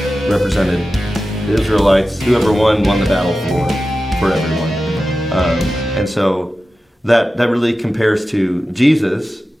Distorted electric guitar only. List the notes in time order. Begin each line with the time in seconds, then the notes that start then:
Already playing: C#3
0.31 G2
0.53 F2
0.95 G#2
1.57 F2
1.79 F2
2.21 C3
2.42 F2
2.84 B2
3.05 A#3
3.49 C3
3.69 C3
4.13 F3
4.34 D#3
5.40 C3
5.61 C3 G3 C4